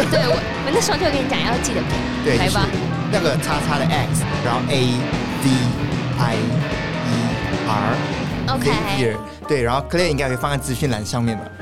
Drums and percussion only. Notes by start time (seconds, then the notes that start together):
0.14 ride
0.33 kick, snare, ride
0.54 ride
0.73 snare, ride
0.93 kick, ride
1.03 kick
1.13 kick, snare, ride
1.33 ride
1.53 snare, ride
1.74 ride
1.92 kick, snare, crash
2.14 ride
2.33 snare, ride
2.53 kick, ride
2.63 kick
2.73 kick, snare, ride
2.94 ride
3.13 snare, ride
3.32 ride
3.52 kick, snare, ride
3.71 ride
3.92 snare, ride
4.12 kick, ride
4.23 kick
4.33 kick, snare, ride
4.53 ride
4.73 snare, ride
4.93 ride
5.12 kick, snare, crash
5.32 ride
5.52 snare, ride
5.72 kick, ride
5.82 kick
5.92 kick, snare, ride
6.12 ride
6.32 snare, ride
6.52 ride
6.71 kick, snare, ride
6.93 ride
7.12 snare, ride
7.32 kick, ride
7.42 kick
7.52 kick, snare, ride
7.72 ride
7.92 snare
8.03 snare
8.11 snare
8.21 snare
8.31 kick, floor tom
8.52 floor tom
8.72 kick, snare, floor tom
8.93 floor tom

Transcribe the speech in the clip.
对我，我那时候就跟你讲要记得拼。对，来吧，就是 那个叉叉的 X，然后 A V I E R。OK，对，然后 Claire 应该会放在资讯栏上面吧？